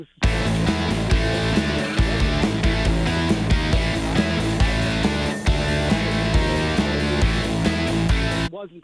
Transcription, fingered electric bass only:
0.24 A1
0.45 A1
0.67 E2
0.88 A1
1.11 A1
1.54 D2
1.76 muted fingered electric bass stroke
1.99 A1
2.20 D2
2.41 A1
2.64 A1
2.86 A1
3.07 E2
3.29 A1
3.51 D#2
3.73 A1
3.94 A1
4.15 E2
4.37 A1
4.60 A1
5.04 D2
5.24 muted fingered electric bass stroke
5.47 D2
5.91 A1
6.34 D#2
6.78 D2
7.22 A1
7.44 A1
7.66 E2
7.87 A1
8.09 A1

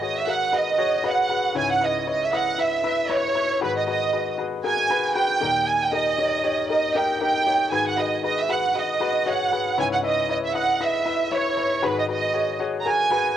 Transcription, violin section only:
0.03 D#5
0.18 E5
0.30 F#5
0.55 D#5
1.06 F#5
1.58 G#5
1.72 F#5
1.84 D#5
2.10 D#5
2.24 E5
2.36 F#5
2.61 E5
3.12 C#5
3.63 B4
3.78 D#5
3.88 D#5
4.65 G#5
5.17 G5
5.68 G#5
5.83 G5
5.94 D#5
6.70 D#5
6.96 G5
7.22 G5
7.73 G#5
7.87 F#5
7.99 D#5
8.25 D#5
8.40 E5
8.51 F#5
8.77 D#5
9.29 F#5
9.80 G#5
9.94 F#5
10.05 D#5
10.31 D#5
10.45 E5
10.56 F#5
10.83 E5
11.34 C#5
11.85 B4
12.00 D#5
12.11 D#5
12.81 A#5
12.88 G#5

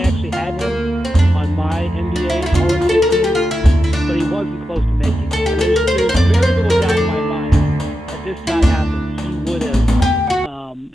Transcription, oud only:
0.33 F4
0.61 A#3
1.05 C4
1.19 D4
2.16 D4
2.30 E4
2.42 E4 F4
2.55 F4
2.69 F4
2.89 A4
3.02 A#4
3.12 A4
3.24 G4
3.35 F4
3.51 E4
3.84 E4
3.93 D4
5.33 A4
5.46 G4
5.61 A4
5.76 A#4
5.87 C5
5.98 A#4
6.09 C5
6.16 D5
6.34 A#4
6.42 C5
6.70 A#4
6.82 A4
6.88 G4 A4
6.97 D4
8.47 E4
8.62 D4
10.02 G4
10.30 F#4

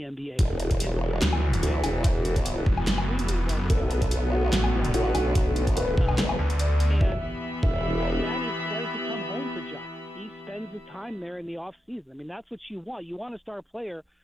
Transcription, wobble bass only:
0.39 E1
1.63 D2
1.84 E1
3.70 B1
4.94 A1
5.15 B1
6.18 F#1
7.01 E1
7.63 E1

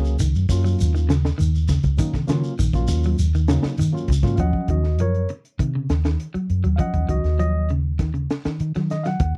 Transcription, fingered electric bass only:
Already playing: C#2
0.22 C#2
0.36 F#2
0.49 F#2
0.81 D#2
1.39 D#2
1.84 C#2
1.99 D#3
2.29 D#3
2.59 A#1
2.74 A#1
2.88 D#2
3.20 D#2
3.64 muted fingered electric bass stroke
3.78 D#3
4.09 C#2
4.23 G#2
4.38 D#2
4.68 D#2
4.99 F#2
5.60 C3
5.90 D#2
6.35 muted fingered electric bass stroke
6.50 F#2
6.65 D#2
6.93 D#2
7.08 C#2
7.24 D#2
8.46 muted fingered electric bass stroke
8.60 D#3
8.76 D#3
9.20 D#2

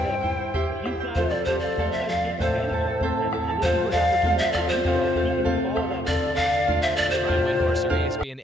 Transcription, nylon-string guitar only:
Already playing: G2
0.24 E4
0.55 G4
0.86 E4
1.16 F2
1.47 F3
1.77 A3
2.09 F3
2.39 A2
2.69 A3
3.01 C4
3.31 A3
3.62 F2
4.23 A3 C4 F4
4.85 C3
5.45 A3 C4 F4
6.07 D3
6.68 A3 D4 F4
7.29 A2
7.90 A3 D4 F4

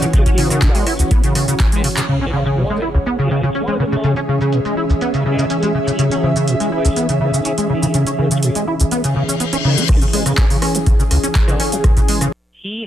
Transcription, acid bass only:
0.02 C#3
0.13 C#3
0.26 C#4
0.38 C#3
0.51 C#3
0.62 B2
0.75 G#3
0.87 E4
0.99 C#2
1.11 B3
1.24 C#3
1.36 C#3
1.48 C#3
1.60 C#4
1.72 G#3
1.84 C#3
1.97 C#3
2.09 C#3
2.21 C#4
2.33 C#3
2.46 C#3
2.57 B2
2.70 G#3
2.82 E4
2.94 C#2
3.06 B3
3.19 C#3
3.31 C#3
3.43 C#3
3.55 C#4
3.68 G#3
3.79 C#3
3.92 C#3
4.04 C#3
4.17 C#4
4.28 C#3
4.41 C#3
4.53 B2
4.65 G#3
4.77 E4
4.90 C#2
5.01 B3
5.14 C#3
5.26 C#3
5.38 C#3
5.50 C#4
5.63 G#3
5.74 C#3
5.87 C#3
5.99 C#3
6.12 C#4
6.23 C#3
6.36 C#3
6.48 B2
6.60 G#3
6.72 E4
6.85 C#2
6.96 B3
7.09 C#3
7.21 C#3
7.34 C#3
7.45 C#4
7.58 G#3
7.70 C#3
7.82 C#3
7.94 C#3
8.07 C#4
8.19 C#3
8.31 C#3
8.43 B2
8.55 G#3
8.67 E4
8.80 C#2
8.92 B3
9.04 C#3
9.16 C#3
9.29 C#4
9.40 B3
9.53 C#4
9.64 C#3
9.77 C#4
9.89 C#3
10.01 C#3
10.13 G#3
10.26 C#3
10.38 C#4
10.50 C#3
10.62 C#4
10.75 E3
10.87 C#3
10.99 C#3
11.11 C#2
11.23 C#4
11.35 C#4
11.48 C#3
11.60 C#4
11.72 E3
11.84 C#3
11.97 C#3
12.09 G#3
12.21 C#3

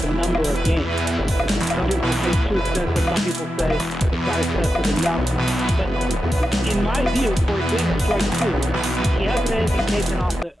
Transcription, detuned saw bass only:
0.77 E2
1.61 E1
2.02 B1
2.96 E1
3.80 E1
4.12 E2
4.96 E1
5.38 B1
7.48 E2
8.32 E1
8.74 B1

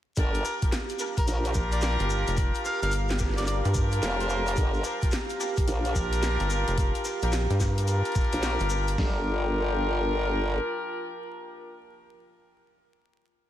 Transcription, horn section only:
0.17 D4 F4 G4 A#4
0.62 D4 F4 G4 A#4
1.00 D4 F4 G4 A#4
2.82 D4 F4 G4 A#4
3.20 D4 F4 G4 A#4
5.02 D4 F4 G4 A#4
5.40 D4 F4 G4 A#4
7.22 D4 F4 G4 A#4
7.60 D4 F4 G4 A#4
8.98 D4 F4 G4 A#4

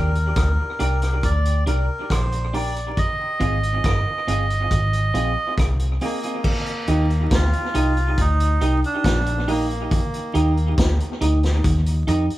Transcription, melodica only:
Already playing: A#4
1.25 D5
1.68 A#4
2.11 C5
2.55 D5
2.98 D#5
6.04 A#3
7.34 F4
8.20 D#4
8.85 D4
9.49 A#3

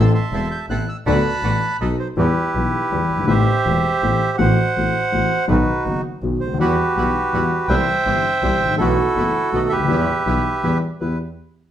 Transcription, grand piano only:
Already playing: A1 A2 E3 A3 C4 A4
0.32 E1 E2
0.70 A1 A2
1.06 D2 D3 F#3 B3 D4 A4
1.44 A1 A2
1.82 B1 B2
2.17 E2 E3 G3 B3 G4
2.55 B1 B2 E3 G3 B3 G4
2.92 E2 E3 G3 B3 G4
3.15 F#1 G1
3.24 G#1 A1 A2 E3 A3 G4
3.28 C4
3.66 E1 E2 E3 A3 C4 G4
4.03 A1 A2 E3 A3 C4 G4
4.39 A1 A2 E3 A3 C4 F#4
4.76 A1 A2 E3 A3 C4 F#4
5.12 A1 A2 E3 A3 C4 F#4
5.48 B1 B2 D#3 F#3 B3 F#4
5.85 F#1 F#2 D#3 F#3 B3 F#4
6.23 B1 B2 D#3 F#3 B3 F#4
6.46 C#2
6.51 D2 D#2
6.59 E2 E3 G3 B3 F#4
6.97 B1 B2 E3 G3 B3 F#4
7.34 E2 E3 G3 B3 F#4
7.70 C2 C3 E3 G3 C4 G4
8.06 G1 G2 E3 G3 C4 G4
8.43 C2 C3 E3 G3 C4 G4
8.66 G#1
8.71 A1
8.76 A#1
8.80 B1 B2 E3 A3 B3 F#4
9.16 F#1 F#2 E3 A3 B3 F#4
9.52 B1 B2 D#3 A3 B3 F#4
9.76 C#2 D2
9.85 D#2 E2 E3 G3
9.89 B3 G4
10.26 B1 B2 E3 G3 B3 G4
10.63 E2 E3 G3 B3 G4
11.01 E2 B3 E4 G4

